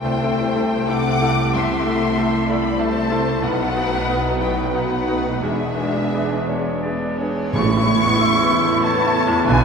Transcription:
0.00 1.54 C2 medium
0.00 3.39 C2 medium
0.00 3.39 C3 medium
0.00 0.19 A3 soft
0.00 3.39 A3 medium
0.00 3.40 A3 medium
0.00 0.19 E4 soft
0.00 3.39 E4 medium
0.00 3.40 E4 medium
0.00 0.19 A4 soft
0.00 0.89 C5 medium
0.00 0.86 G5 loud
0.23 0.52 A3 medium
0.23 0.53 E4 medium
0.23 0.53 A4 medium
0.55 0.85 A3 soft
0.55 0.86 E4 soft
0.55 0.86 A4 medium
0.89 1.18 A3 medium
0.89 1.18 E4 soft
0.89 1.18 A4 medium
0.89 1.53 F#5 loud
0.89 1.53 D6 loud
1.21 1.50 A3 medium
1.21 1.50 E4 medium
1.21 1.50 A4 medium
1.53 1.84 C2 medium
1.53 2.46 E5 medium
1.53 2.49 C6 medium
1.86 2.14 A3 medium
1.86 2.14 E4 soft
1.86 2.14 A4 medium
2.17 2.45 A3 medium
2.17 2.45 E4 medium
2.17 2.46 A4 medium
2.48 2.77 A3 medium
2.48 2.77 E4 medium
2.48 2.77 A4 medium
2.48 2.80 D5 medium
2.48 2.80 B5 medium
2.79 3.08 A3 medium
2.79 3.08 E4 medium
2.79 3.08 A4 medium
2.79 3.43 C5 medium
2.79 3.43 A5 loud
3.11 3.39 A3 medium
3.11 3.40 E4 medium
3.11 3.40 A4 medium
3.42 3.73 B1 medium
3.42 5.39 B1 medium
3.42 5.39 B2 medium
3.42 4.69 F#3 medium
3.42 4.70 B3 medium
3.42 4.69 D#4 medium
3.42 4.70 D#4 medium
3.42 4.38 B4 loud
3.42 4.40 F#5 loud
3.74 4.04 B3 soft
3.74 4.04 D#4 soft
3.74 4.04 F#4 medium
4.08 4.37 B3 medium
4.08 4.37 D#4 medium
4.08 4.37 F#4 medium
4.39 4.71 F#3 soft
4.39 4.71 B3 soft
4.39 4.71 D#4 soft
4.39 4.71 B4 medium
4.39 4.73 G5 medium
4.72 5.42 F#3 medium
4.72 5.05 B3 soft
4.72 5.08 B3 medium
4.72 5.42 D#4 medium
4.72 5.05 D#4 soft
4.72 5.42 D#4 medium
4.72 5.05 F#4 medium
4.72 5.41 B4 medium
4.72 5.44 F#5 medium
5.08 5.44 A3 medium
5.08 5.39 B3 medium
5.08 5.40 D#4 medium
5.08 5.40 F#4 medium
5.42 7.32 E1 medium
5.42 5.77 E2 medium
5.42 7.32 E2 medium
5.42 7.32 G#3 medium
5.42 7.20 G#3 medium
5.42 7.19 D4 medium
5.42 7.33 D4 medium
5.42 6.83 G#4 medium
5.42 6.83 E5 medium
5.78 6.10 B3 soft
5.78 6.10 D4 soft
5.78 6.10 G#4 soft
6.13 6.45 B3 soft
6.13 6.45 D4 soft
6.13 6.45 G#4 soft
6.13 6.50 B4 medium
6.48 6.80 B3 soft
6.48 6.80 D4 soft
6.48 6.80 G#4 soft
6.48 6.82 C#5 medium
6.82 7.16 B3 soft
6.82 7.16 D4 soft
6.82 7.16 G#4 soft
6.82 7.17 D5 medium
7.19 7.51 B3 soft
7.19 7.51 D4 soft
7.19 7.51 G#4 soft
7.19 7.52 C#5 medium
7.52 8.08 A1 medium
7.52 9.44 A1 medium
7.52 8.08 A2 medium
7.52 8.47 A2 loud
7.52 7.69 C#3 medium
7.52 9.64 B3 medium
7.52 9.64 E4 medium
7.52 9.43 E4 medium
7.52 9.64 E4 medium
7.52 9.64 B5 medium
7.52 8.79 C#6 loud
7.52 tam-tam medium
7.70 7.86 E3 medium
7.77 8.11 E4 medium
7.86 8.03 A3 medium
7.99 8.33 E2 medium
7.99 8.19 B3 medium
8.19 8.35 A3 medium
8.19 8.54 E4 medium
8.19 8.86 E5 medium
8.35 8.51 E3 medium
8.42 8.76 B3 medium
8.52 8.68 C#3 medium
8.64 8.83 E3 medium
8.64 8.84 A3 medium
8.82 8.99 A3 medium
8.82 9.18 B3 medium
8.82 9.47 C#5 medium
8.82 9.46 A5 loud
8.82 9.47 A5 loud
8.98 9.14 B3 medium
9.05 9.39 E4 medium
9.14 9.30 A3 medium
9.27 9.47 E2 medium
9.27 9.46 E3 medium
9.46 9.64 B1 loud
9.46 9.64 B1 medium
9.46 9.64 B2 loud
9.46 9.61 D3 medium
9.46 9.64 D4 medium
9.46 9.64 B4 medium
9.46 9.64 G#5 loud

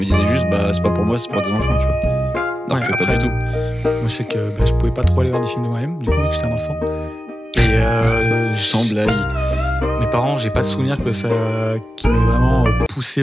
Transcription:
0.00 0.10 G4 medium
0.00 0.10 C5 medium
0.10 1.07 F2 medium
0.10 0.55 F4 medium
0.10 0.54 G#4 medium
0.10 0.55 C5 medium
0.10 0.53 D#5 medium
0.10 1.33 D#5 medium
0.54 0.83 F4 soft
0.54 0.84 G#4 soft
0.54 0.84 D#5 soft
0.84 1.29 F4 medium
0.84 1.28 G#4 medium
0.84 1.29 C5 medium
0.84 1.30 D#5 medium
1.29 1.58 F4 soft
1.29 1.59 G#4 soft
1.33 1.62 D5 medium
1.58 1.88 C2 medium
1.58 2.04 F4 medium
1.58 2.04 G#4 medium
1.58 2.03 C5 soft
1.58 2.03 D#5 medium
1.62 2.38 D#5 medium
2.03 2.23 C2 medium
2.03 2.33 F4 soft
2.03 2.34 G#4 soft
2.03 2.35 D#5 soft
2.34 3.09 F4 medium
2.34 3.10 G#4 medium
2.34 3.08 C5 medium
2.34 3.09 D#5 medium
2.34 2.48 F5 loud
2.82 4.26 G5 medium
3.08 4.07 A#1 medium
3.08 3.54 D#4 medium
3.08 3.53 G4 medium
3.08 3.53 A#4 medium
3.08 3.52 D#5 medium
3.53 3.84 D#4 soft
3.53 3.84 A#4 soft
3.53 3.84 D#5 medium
3.84 4.29 D#4 medium
3.84 4.29 G4 medium
3.84 4.29 A#4 medium
3.84 4.28 D#5 medium
4.29 4.60 D#4 soft
4.29 4.58 A#4 soft
4.29 4.59 D#5 soft
4.59 4.88 A#1 medium
4.59 5.03 F4 medium
4.59 5.02 G#4 medium
4.59 5.03 A#4 medium
4.59 5.01 D#5 medium
5.02 5.23 F2 medium
5.02 5.32 F4 soft
5.02 5.33 G#4 soft
5.02 5.33 D#5 soft
5.33 6.07 F4 medium
5.33 6.08 G#4 medium
5.33 6.06 A#4 medium
5.33 7.59 D#5 medium
6.07 7.05 D#2 medium
6.07 6.52 D#4 medium
6.07 6.50 G4 medium
6.07 6.51 A#4 medium
6.12 7.64 D#5 medium
6.51 6.80 D#4 soft
6.51 6.81 G4 soft
6.81 7.27 D#4 medium
6.81 7.27 G4 medium
6.81 7.26 A#4 medium
7.28 7.56 D#4 soft
7.28 7.57 G4 soft
7.57 7.86 A#1 medium
7.57 8.02 D#4 medium
7.57 8.01 G4 soft
7.57 8.01 A#4 medium
7.57 8.00 D5 medium
7.57 7.79 G5 medium
7.80 8.02 G#5 medium
8.01 8.21 A#1 medium
8.01 8.29 D#4 soft
8.01 8.30 G4 soft
8.01 8.31 D5 soft
8.01 8.73 G5 medium
8.31 9.05 D#4 medium
8.31 9.04 G4 medium
8.31 9.05 A#4 medium
8.31 9.06 D5 medium
9.05 10.04 C2 medium
9.05 9.50 D#4 medium
9.05 9.50 G4 medium
9.05 9.50 A#4 medium
9.05 9.49 C5 medium
9.05 9.30 F5 medium
9.30 9.52 D#5 medium
9.51 9.81 D#4 soft
9.51 9.81 G4 soft
9.51 9.81 C5 soft
9.51 9.80 F5 medium
9.81 10.26 D#4 medium
9.81 10.24 G4 medium
9.81 10.25 A#4 medium
9.81 10.24 C5 medium
9.81 11.03 D#5 medium
10.25 10.55 D#4 soft
10.25 10.56 G4 soft
10.25 10.56 C5 soft
10.55 10.84 G2 medium
10.55 11.00 D#4 medium
10.55 11.00 G4 medium
10.55 11.00 A#4 medium
10.55 10.99 C5 medium
10.99 11.19 G2 medium
10.99 11.29 D#4 soft
10.99 11.30 G4 soft
10.99 11.30 C5 medium
11.03 11.71 D5 medium
11.29 12.04 D#4 medium
11.29 12.04 G4 medium
11.29 12.03 A#4 medium
11.29 12.05 C5 medium
12.04 12.86 A#1 medium
12.04 12.49 D#4 medium
12.04 12.49 F4 medium
12.04 12.49 G#4 medium
12.04 12.48 A#4 medium
12.04 12.61 C5 medium
12.49 12.79 D#4 soft
12.49 12.79 F4 soft
12.49 12.79 A#4 soft
12.66 12.81 D5 medium
12.80 12.86 D#4 medium
12.80 12.86 F4 medium
12.80 12.86 G#4 medium
12.80 12.86 A#4 medium
12.80 12.86 D5 medium

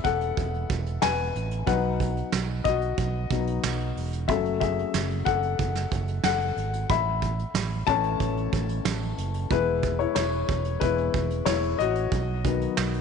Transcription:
0.00 1.64 E3 medium
0.00 1.64 B3 medium
0.00 1.65 E4 medium
0.00 1.70 G#4 medium
0.00 1.70 E5 medium
0.00 1.05 F#5 medium
0.05 0.31 E1 medium
0.05 0.99 A4 medium
0.05 kick medium
0.05 closed hi-hat medium
0.21 closed hi-hat soft
0.37 0.64 E1 medium
0.37 kick medium
0.37 closed hi-hat medium
0.54 closed hi-hat soft
0.70 0.97 E1 medium
0.70 kick medium
0.70 closed hi-hat medium
0.86 closed hi-hat soft
1.02 1.30 E1 loud
1.02 1.64 B4 medium
1.02 1.69 G#5 loud
1.02 snare loud
1.02 closed hi-hat medium
1.19 closed hi-hat soft
1.36 1.62 A1 medium
1.36 closed hi-hat medium
1.51 closed hi-hat medium
1.66 2.21 B1 loud
1.66 2.61 F#3 medium
1.66 2.61 B3 soft
1.66 2.62 D#4 medium
1.66 2.29 B4 medium
1.66 2.29 F#5 medium
1.66 kick medium
1.66 closed hi-hat medium
2.00 kick medium
2.00 closed hi-hat medium
2.17 closed hi-hat soft
2.32 2.60 B1 medium
2.32 snare medium
2.32 closed hi-hat medium
2.64 2.92 B1 medium
2.64 3.60 F#4 medium
2.64 3.59 D#5 medium
2.64 kick medium
2.64 closed hi-hat medium
2.81 closed hi-hat soft
2.98 3.25 B1 medium
2.98 kick medium
2.98 closed hi-hat medium
3.30 3.58 B1 medium
3.30 3.60 F#3 soft
3.30 3.61 B3 soft
3.30 3.61 D#4 soft
3.30 kick medium
3.30 closed hi-hat medium
3.47 closed hi-hat soft
3.64 3.91 B1 medium
3.64 snare loud
3.64 closed hi-hat medium
3.80 closed hi-hat soft
3.96 4.29 E1 medium
3.96 open hi-hat medium
4.13 closed hi-hat soft
4.28 4.82 F#1 medium
4.28 4.72 F#3 medium
4.28 4.73 A3 soft
4.28 4.73 C#4 medium
4.28 4.60 A4 medium
4.28 4.59 E5 medium
4.28 kick medium
4.28 closed hi-hat medium
4.45 closed hi-hat soft
4.60 5.23 G#4 medium
4.60 5.22 E5 medium
4.60 kick medium
4.60 closed hi-hat medium
4.79 closed hi-hat soft
4.94 5.21 F#1 medium
4.94 snare medium
4.94 closed hi-hat medium
5.10 closed hi-hat soft
5.25 5.54 F#1 medium
5.25 6.21 A4 medium
5.25 6.22 F#5 medium
5.25 kick medium
5.25 closed hi-hat medium
5.42 closed hi-hat soft
5.59 5.86 F#1 medium
5.59 kick medium
5.59 closed hi-hat medium
5.75 snare soft
5.92 6.19 F#1 medium
5.92 kick medium
5.92 closed hi-hat medium
6.08 closed hi-hat soft
6.24 6.51 F#1 loud
6.24 6.87 A4 medium
6.24 6.92 F#5 medium
6.24 snare loud
6.24 closed hi-hat medium
6.40 closed hi-hat soft
6.56 6.84 G#1 medium
6.56 closed hi-hat medium
6.73 closed hi-hat medium
6.89 7.43 A1 medium
6.89 7.52 E5 medium
6.89 7.51 B5 medium
6.89 kick loud
6.89 closed hi-hat medium
7.22 kick medium
7.22 closed hi-hat medium
7.39 closed hi-hat soft
7.54 7.81 A1 medium
7.54 snare medium
7.54 closed hi-hat medium
7.87 8.15 A1 medium
7.87 9.47 E3 medium
7.87 9.47 A3 medium
7.87 9.48 C#4 medium
7.87 8.82 C#5 medium
7.87 8.81 A5 loud
7.87 kick medium
7.87 closed hi-hat medium
8.04 closed hi-hat soft
8.20 8.47 A1 medium
8.20 kick medium
8.20 closed hi-hat medium
8.37 closed hi-hat soft
8.53 8.80 A1 medium
8.53 kick medium
8.53 closed hi-hat medium
8.69 closed hi-hat medium
8.85 9.12 A1 loud
8.85 snare loud
8.85 closed hi-hat loud
9.02 closed hi-hat soft
9.18 9.45 F#1 medium
9.18 closed hi-hat medium
9.34 closed hi-hat soft
9.50 10.04 E1 loud
9.50 10.79 E3 medium
9.50 10.80 G#3 medium
9.50 10.80 B3 medium
9.50 9.97 E4 medium
9.50 10.02 B4 medium
9.50 kick medium
9.50 closed hi-hat medium
9.83 kick medium
9.83 closed hi-hat medium
9.99 10.15 E4 medium
9.99 10.14 C#5 medium
9.99 closed hi-hat soft
10.15 10.43 E1 medium
10.15 10.78 E4 medium
10.15 10.83 C#5 medium
10.15 snare loud
10.15 closed hi-hat medium
10.32 closed hi-hat soft
10.49 10.76 E1 medium
10.49 kick medium
10.49 closed hi-hat medium
10.64 closed hi-hat soft
10.80 11.08 E1 medium
10.80 11.10 E3 medium
10.80 11.11 G#3 soft
10.80 11.11 B3 medium
10.80 11.43 E4 medium
10.80 11.48 B4 medium
10.80 kick medium
10.80 closed hi-hat medium
10.98 closed hi-hat soft
11.14 11.41 E1 medium
11.14 kick medium
11.14 closed hi-hat medium
11.30 closed hi-hat medium
11.45 11.73 E1 loud
11.45 11.55 E4 medium
11.45 11.53 C#5 medium
11.45 snare loud
11.45 closed hi-hat medium
11.63 closed hi-hat soft
11.79 12.06 A1 medium
11.79 13.01 F#4 medium
11.79 13.01 D#5 medium
11.79 closed hi-hat medium
11.95 closed hi-hat medium
12.12 12.65 B1 loud
12.12 kick medium
12.12 closed hi-hat medium
12.44 12.88 D#3 medium
12.44 12.88 F#3 soft
12.44 12.89 B3 medium
12.44 kick medium
12.44 closed hi-hat medium
12.61 closed hi-hat soft
12.77 13.01 B1 medium
12.77 snare medium
12.77 closed hi-hat medium
12.93 closed hi-hat soft

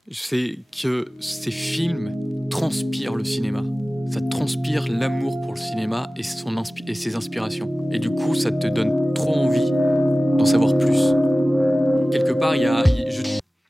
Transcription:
0.40 6.59 C4 medium
0.40 12.82 F4 medium
0.40 6.59 G#4 medium
0.40 3.48 D#5 medium
3.51 6.59 F5 medium
6.61 12.81 C#4 medium
6.61 13.40 C5 medium
6.61 12.81 D#5 medium
12.85 13.40 G#3 medium
12.85 13.40 F4 medium
12.85 13.40 D#5 medium
12.85 kick loud
12.85 closed hi-hat medium
13.24 open hi-hat medium

